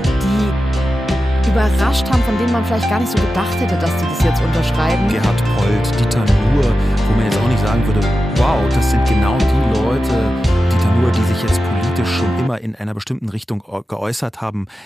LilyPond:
<<
  \new Staff \with { instrumentName = "Mandolin" } { \time 6/8 \key c \mixolydian \tempo 4. = 58 bes'4 r2 | r4 g''16 f''16 d''16 c''16 g''16 f''16 d''16 c''16 | g''16 f''16 d''16 c''16 g''16 f''16 d''16 c''16 <a' d''>4~ | <a' d''>4 r8 d''4 f''8 |
d''8 g''8 g''2~ | g''4 r2 | }
  \new Staff \with { instrumentName = "Accordion" } { \time 6/8 \key c \mixolydian r2. | r2. | <bes d' f' a'>2. | <bes d' f' g'>2. |
<g c' e' g'>2. | <a c' f' a'>2. | }
  \new Staff \with { instrumentName = "Steel-string acoustic guitar" } { \time 6/8 \key c \mixolydian <c g c' e' g'>4 <g c' e' g'>8 <c g c' e' g'>4 <c' e' g'>8 | <f c' f' a'>4 <f c' f' a'>8 <f c' f' a'>4 <c' f' a'>8 | <bes, d f bes d' a'>4 <f bes d' a'>8 <bes, d f bes d' a'>4 <f bes d' a'>8 | <g, d f bes d' g'>4 <f bes d' g'>8 <g, d f bes d' g'>4 <f bes d' g'>8 |
<c g c' e' g'>4 <g c' e' g'>8 <c g c' e' g'>4 <c' e' g'>8 | <f c' f' a'>4 <f c' f' a'>8 <f c' f' a'>4 <c' f' a'>8 | }
  \new Staff \with { instrumentName = "Overdriven electric guitar" } { \clef bass \time 6/8 \key c \mixolydian <c e g c' e'>4. <c e g c' e'>4. | <f, c f a c' f'>4. <f, c f a c' f'>4. | <bes, d bes d' f'>4. <bes, d bes d' f'>4. | <g, d g bes d' g'>4. <g, d g bes d' g'>4. |
<c e g c' g'>4. <c e g c' g'>4. | <f, c f a c' f'>4. <f, c f a c' f'>4. | }
  \new Staff \with { instrumentName = "Upright bass" } { \clef bass \time 6/8 \key c \mixolydian c,4. c,4. | f,4. f,4. | bes,,4. bes,,4. | g,,4. g,,4. |
c,4. c,4. | f,4. f,4. | }
  \new DrumStaff \with { instrumentName = "Drums" } \drummode { \time 6/8 <hh bd>8 hh8 hh8 <hh sn>8 hh8 hh8 | <hh bd>8 hh8 hh8 <hh bd sn>8 hh8 hh8 | <hh bd>8 hh8 hh8 <hh sn>8 hh8 hh8 | <hh bd>8 hh8 hh8 <hh sn>8 hh8 hh8 |
<hh bd>8 hh8 hh8 <hh sn>8 hh8 hh8 | <hh bd>8 hh8 hh8 hh8 hh8 hh8 | }
>>